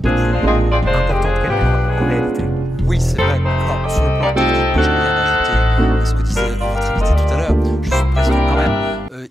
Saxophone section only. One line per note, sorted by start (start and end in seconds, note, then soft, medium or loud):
0.05 0.29 F3 medium
0.05 0.29 C4 medium
0.05 0.29 D4 medium
0.05 0.29 G#4 medium
0.33 0.44 G#3 medium
0.33 0.44 D4 medium
0.33 0.44 F4 medium
0.33 0.44 C5 medium
0.46 0.57 C4 medium
0.46 0.57 F4 medium
0.46 0.57 G#4 medium
0.46 0.57 D#5 medium
0.72 0.77 C4 medium
0.72 0.77 F4 medium
0.72 0.77 G#4 medium
0.72 0.77 D5 medium
0.85 1.08 G#3 medium
0.85 1.08 D4 medium
0.85 1.08 F4 medium
0.85 1.08 C5 medium
1.11 1.23 D#3 medium
1.11 1.23 G#3 medium
1.11 1.24 C4 medium
1.11 1.23 G4 medium
1.25 1.49 F3 medium
1.25 1.49 C4 medium
1.25 1.49 D4 medium
1.25 1.49 G#4 medium
1.50 1.86 F3 medium
1.50 1.86 B3 medium
1.50 1.86 D4 medium
1.50 1.86 G4 medium
1.88 2.27 F3 medium
1.88 2.27 B3 medium
1.88 2.27 D4 medium
1.88 2.27 G#4 medium
3.18 3.30 G3 medium
3.18 3.30 C4 medium
3.18 3.30 D#4 medium
3.18 3.30 A4 medium
3.45 3.81 A3 medium
3.45 3.81 D#4 medium
3.45 3.81 G4 medium
3.45 3.81 C5 medium
3.84 4.23 C4 medium
3.84 4.22 G4 medium
3.84 4.23 A4 medium
3.84 4.23 D#5 medium
4.23 4.29 A#3 medium
4.23 4.29 D#4 medium
4.23 4.29 G4 medium
4.23 4.29 D5 medium
4.37 4.73 D#4 medium
4.37 4.73 A4 medium
4.37 4.73 C5 medium
4.37 4.73 G5 medium
4.77 6.19 D#4 loud
4.77 6.19 A4 medium
4.77 6.19 C5 loud
4.77 6.19 F#5 loud
6.35 6.46 G3 medium
6.35 6.46 D4 medium
6.35 6.46 F4 medium
6.35 6.46 A#4 medium
6.60 6.71 A#3 medium
6.60 6.72 F4 medium
6.60 6.72 G4 medium
6.60 6.71 D5 medium
6.75 6.98 D4 medium
6.75 6.98 G4 medium
6.75 6.99 A#4 medium
6.75 6.98 F5 medium
7.00 7.11 C4 medium
7.00 7.11 F4 medium
7.00 7.11 A4 medium
7.00 7.11 D#5 medium
7.14 7.38 A#3 medium
7.14 7.38 F4 medium
7.14 7.38 G4 medium
7.14 7.37 D5 medium
7.91 8.02 A#3 medium
7.91 8.02 E4 medium
7.91 8.02 G4 medium
7.91 8.02 C5 medium
8.16 8.27 D4 medium
8.16 8.28 G4 medium
8.16 8.27 A#4 medium
8.16 8.27 E5 medium
8.30 8.54 E4 medium
8.30 8.54 A#4 medium
8.30 8.54 D5 medium
8.30 8.54 G5 medium
8.55 8.66 D4 medium
8.55 8.66 G4 medium
8.55 8.66 A#4 medium
8.55 8.66 F5 medium
8.67 8.92 D4 medium
8.67 8.92 G4 medium
8.67 8.92 A#4 medium
8.67 8.92 E5 medium